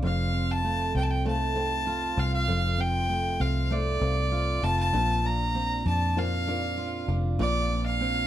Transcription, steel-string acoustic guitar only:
Already playing: C4 F4
0.02 F2
0.33 C4
0.65 A3
0.95 C4
1.26 A3
1.56 C4
1.87 F4
2.17 C4
2.48 F2
2.78 C4
3.09 A3
3.40 C4
3.71 A3
4.01 C4
4.32 F4
4.62 C4
4.94 A#2
5.25 D4
5.55 C4
5.86 D4
6.17 C4
6.47 D4
6.78 F4
7.09 D4
7.39 A#2
7.70 D4
8.01 C4

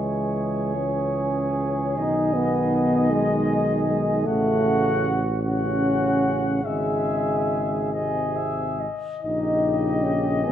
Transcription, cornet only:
Already playing: C#5
1.98 D#5
4.27 F#5
5.44 F#5
6.65 E5
7.93 D#5
8.36 E5
8.80 D#5
9.23 D#5

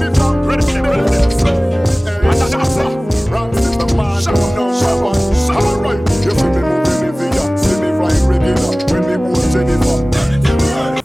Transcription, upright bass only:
Already playing: F2
0.17 F1
0.94 C2
1.19 A#1
1.45 F2
2.22 D#2
3.26 A#1
3.52 A#1
4.04 F2
4.30 G2
5.32 D2
5.58 D2
6.09 G2
6.34 C2
7.37 G2
7.63 G2
8.14 C2
8.40 G#1
9.42 C#2
9.68 G#1
10.19 C#2
10.45 D#2

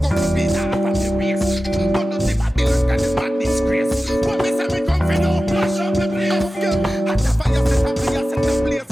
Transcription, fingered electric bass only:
0.00 D2
0.11 E2
2.25 A1
2.55 B1
4.88 D2
5.00 E2
7.15 A1
7.45 B1

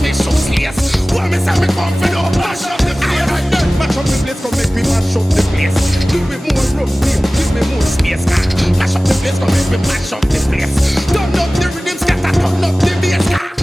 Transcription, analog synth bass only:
Already playing: C#2
0.94 F#2
2.79 C#2
4.64 F#2
6.50 C#2
7.99 D#2
8.18 F2
8.37 F#2
10.22 C#2
12.09 F#2

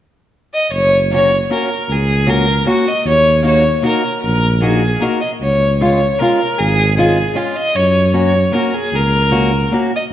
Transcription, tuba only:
0.71 F#1
1.89 C#2
3.05 D#2
4.24 A#1
5.42 C#2
6.60 G#1
7.76 F#2
8.93 C#2

